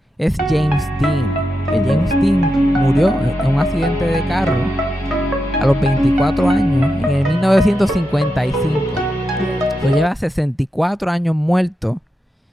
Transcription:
0.39 F#1 C#3 F#3 G#3 F#4 F#5
0.72 G#5
1.04 E4 E5
1.36 E5
1.68 D#4 D#5
1.89 C#5
2.11 C#4 G#5
2.43 G#5
2.54 C#4
2.75 F#5
2.97 D#4
3.07 F#5
3.39 E5
3.61 D#5
3.82 G#4 F#5
4.14 G#5
4.47 F#4 E5
4.79 E5
5.11 E4 D#5
5.32 C#5
5.54 D#4 G#5
5.86 G#5
5.97 C#4
6.18 F#5
6.40 C#4
6.50 F#5
6.82 E5
7.04 D#5
7.25 B1 D#3 F#3 B3 B4 D#5
7.57 D#5
7.89 A4 C#5
8.21 C#5
8.54 G#4 B4
8.75 A4
8.97 F#4 F#5
9.29 G#5
9.39 F#4
9.61 D#5
9.82 G#4
9.93 D#5

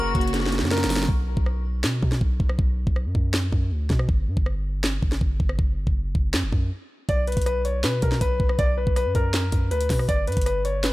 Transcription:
Already playing: F#1 C#3 A#3 F#4 A#4 C#6
0.15 F#1 A#3 F#4, kick, closed hi-hat
0.21 closed hi-hat
0.28 closed hi-hat
0.34 C#3, snare, closed hi-hat
0.40 snare
0.46 snare
0.52 A#3, snare, closed hi-hat
0.59 F#2, snare
0.65 snare
0.71 A#4, snare, closed hi-hat
0.78 snare, closed hi-hat
0.84 F#1, snare, closed hi-hat
0.90 F#3, snare, open hi-hat
0.96 snare
1.03 snare
1.09 B1, kick
1.37 B1, kick
1.46 cross-stick
1.84 B2, snare, clap
2.03 B2, kick
2.12 snare
2.21 B1, kick
2.40 B1, kick
2.49 cross-stick
2.59 B1, kick
2.87 B1, kick
2.96 cross-stick
3.06 F#2
3.15 F#2, kick
3.34 snare, clap
3.52 F#2, kick
3.71 D2
3.90 B2, kick, snare
3.99 cross-stick
4.09 G1, kick
4.27 G2
4.37 G1, kick
4.46 cross-stick
4.84 snare, clap
5.03 G1, kick
5.12 snare
5.21 G1, kick
5.40 G1, kick
5.49 cross-stick
5.59 F#1, kick
5.77 G1
5.87 F#1, kick
6.15 F#1, kick
6.34 F#2, snare, clap
6.43 F#1
6.53 F#2, kick
7.09 B1 D5, kick, closed hi-hat
7.27 B4, closed hi-hat
7.32 closed hi-hat
7.37 B1, kick, closed hi-hat
7.42 closed hi-hat
7.46 B4, cross-stick, closed hi-hat
7.65 C#5, closed hi-hat
7.84 B2 B4, snare, clap, closed hi-hat
8.02 B2 A#4, kick, closed hi-hat
8.12 snare
8.21 B1 B4, kick, closed hi-hat
8.40 B1, kick
8.49 cross-stick
8.59 B1 D5, kick, closed hi-hat
8.77 B4
8.87 B1, kick
8.96 B4, cross-stick, closed hi-hat
9.06 F#2
9.15 F#2 A#4, kick, closed hi-hat
9.34 snare, clap, closed hi-hat
9.52 F#2, kick, closed hi-hat
9.71 D2 B4, closed hi-hat
9.81 closed hi-hat
9.90 B2, kick, snare, open hi-hat
9.99 cross-stick
10.09 G1 D5, kick, closed hi-hat
10.27 G2 B4, closed hi-hat
10.32 closed hi-hat
10.37 G1, kick, closed hi-hat
10.41 closed hi-hat
10.46 B4, cross-stick, closed hi-hat
10.65 C#5, closed hi-hat
10.84 B4, snare, clap, closed hi-hat

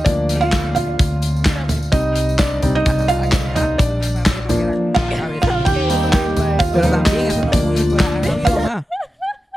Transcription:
0.04 D2 F3 A#3 D4 D5, kick, closed hi-hat, tambourine
0.29 closed hi-hat, tambourine
0.41 F4 F5, tambourine
0.52 kick, snare, clap, closed hi-hat, tambourine
0.75 F4 F5, closed hi-hat, floor tom, tambourine
0.99 D2, kick, closed hi-hat, tambourine
1.22 closed hi-hat, tambourine
1.36 tambourine
1.45 kick, snare, clap, closed hi-hat, tambourine
1.69 closed hi-hat, floor tom, tambourine
1.82 tambourine
1.92 C2 G3 C4 D#4 D#5, kick, closed hi-hat, tambourine
2.16 closed hi-hat, tambourine
2.29 tambourine
2.39 D4 D5, kick, snare, clap, closed hi-hat, tambourine
2.62 C2 G3 C4 D#4, closed hi-hat, floor tom, tambourine
2.75 D#4 D#5
2.86 C2, kick, closed hi-hat, tambourine
2.99 tambourine
3.08 F4 F5, closed hi-hat, tambourine
3.23 tambourine
3.32 kick, snare, clap, closed hi-hat, tambourine
3.55 D#4 D#5, closed hi-hat, floor tom, tambourine
3.78 A#1 D4 D5, kick, closed hi-hat, tambourine
4.03 closed hi-hat, tambourine
4.16 tambourine
4.26 kick, snare, clap, closed hi-hat, tambourine
4.49 F3 A#3 D4, closed hi-hat, floor tom, tambourine
4.94 A#1 F4 F5, kick, snare, crash
5.42 A#1 F4 F5, kick, snare, crash
5.65 D#2 D#3 D#4 G4 G5, kick, crash, tambourine
5.89 G3 A#3 D#4, closed hi-hat, tambourine
6.03 tambourine
6.12 G4 G5, kick, snare, clap, closed hi-hat, tambourine
6.36 D#2, closed hi-hat, floor tom, tambourine
6.59 D#2 F4 F5, kick, closed hi-hat, tambourine
6.73 tambourine
6.82 G3 A#3 D#4, closed hi-hat, floor tom, tambourine
7.05 G3 D#4 G4 D#5, kick, snare, clap, closed hi-hat, tambourine
7.19 closed hi-hat
7.30 closed hi-hat, tambourine
7.43 floor tom
7.52 D2 F3 A#3 D4 F4 D5, kick, closed hi-hat, tambourine
7.76 closed hi-hat, tambourine
7.90 tambourine
7.98 D4 D5, kick, snare, clap, closed hi-hat, tambourine
8.23 closed hi-hat, floor tom, tambourine
8.45 D2 D3 D4 F4 F5, kick, closed hi-hat, tambourine
8.59 tambourine

